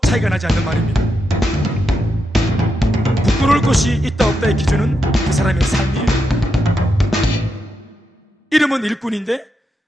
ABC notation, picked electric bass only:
X:1
M:4/4
L:1/16
Q:1/4=129
K:Am
V:1 name="Picked electric bass" clef=bass
A,,, A,,,2 z G,,, z A,,,2 A,,,2 G,,,2 z D,, z G,,, | z A,,,2 z A,,,2 A,,, z A,,2 G,,,3 G,,, z A,,, | D,, D,,2 z C,, z D,,2 D,,2 C,,2 z D,, C,,2- | C,, C,,2 z C,,2 _B,,, z A,,,2 E,,,2 G,,,2 A,,,2 |
z16 |]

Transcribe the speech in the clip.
차이가 나지 않는 말입니다. 부끄러울 것이 있다 없다의 기준은 그 사람의 삶이에요. 이름은 일꾼인데